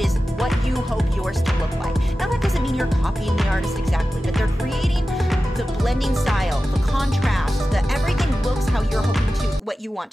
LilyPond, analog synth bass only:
\new Staff \with { instrumentName = "Analog synth bass" } { \clef bass \time 4/4 \key e \minor \tempo 4 = 125 r16 e,,16 e,,16 e,,16 r16 e,,16 e,,16 e,,16 r16 e,,16 e,,16 e,16 r16 e,,16 e,,16 e,,16 | r16 e,,16 e,,16 e,,16 r16 e,,16 e,,16 e,,16 r16 e,,16 e,,16 e,16 r16 e,,16 e,,16 e,,16 | r16 e,,16 e,,16 e,,16 r16 e,,16 e,,16 e,,16 r16 e,,16 e,,16 e,16 r16 fis,,16 e,,16 e,,16 | r16 g,,16 g,,16 g,,16 r16 g,,16 g,,16 g,,16 r16 g,,16 g,,16 g,16 r16 g,,16 g,,16 g,,16 |
r16 g,,16 g,,16 g,,16 r16 g,,16 g,,16 g,,16 r16 g,,16 g,,16 g,16 r16 g,,16 g,,16 g,,16 | }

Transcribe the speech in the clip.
is what you hope yours to look like. Now, that doesn't mean you're copying the artist exactly, but they're creating the blending style, the contrast, the everything looks how you're hoping to, what you want